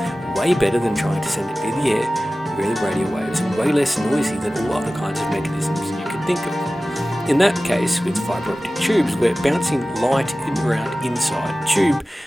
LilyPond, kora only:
\new Staff \with { instrumentName = "Kora" } { \time 4/4 \key c \dorian \tempo 4 = 100 g'16 bes'16 c''16 g'16 bes'16 c''16 g'16 bes'16 c''16 g'16 bes'16 c''16 g'16 bes'16 c''16 g'16 | a'16 c''16 fis'16 a'16 c''16 fis'16 a'16 c''16 fis'16 a'16 c''16 fis'16 a'16 c''16 fis'16 a'16 | f'16 g'16 bes'16 f'16 g'16 bes'16 f'16 g'16 bes'16 d''16 g'16 bes'16 f'16 g'16 bes'16 f'16 | bes'16 c''16 f'16 bes'16 c''16 f'16 bes'16 c''16 f'16 bes'16 c''16 f'16 bes'16 c''16 f'16 bes'16 |
g'16 bes'16 c''16 g'16 bes'16 c''16 g'16 bes'16 c''16 ees''16 bes'16 c''16 g'16 bes'16 c''16 g'16 | }